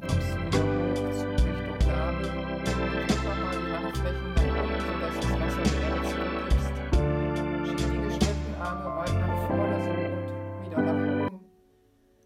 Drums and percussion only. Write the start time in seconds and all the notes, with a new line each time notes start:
0.09 cross-stick, closed hi-hat
0.52 cross-stick, closed hi-hat
0.96 closed hi-hat
1.38 kick, closed hi-hat
1.80 kick, closed hi-hat
2.23 closed hi-hat
2.66 snare, closed hi-hat
3.09 snare, closed hi-hat
3.52 closed hi-hat
3.94 closed hi-hat
4.37 kick, closed hi-hat
4.80 closed hi-hat
5.21 closed hi-hat
5.65 snare, closed hi-hat
6.09 closed hi-hat
6.50 kick, closed hi-hat
6.93 kick, closed hi-hat
7.36 closed hi-hat
7.78 snare, closed hi-hat
8.20 snare, closed hi-hat
8.65 closed hi-hat
9.06 closed hi-hat